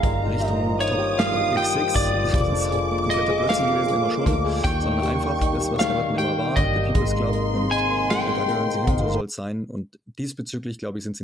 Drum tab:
HH |xxxxxx|xxxxxx|xxxxxx|xxxxxx|
SD |-o-o--|---o--|-o-o--|---o--|
BD |o----o|o----o|o-o--o|o----o|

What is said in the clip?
Richtung Top oder Big Six, das ist auch kompletter Blödsinn gewesen, immer schon, sondern einfach das, was Everton immer war, der People's Club und äh, da gehören sie hin, so soll es sein und diesbezüglich, glaube ich, sind sie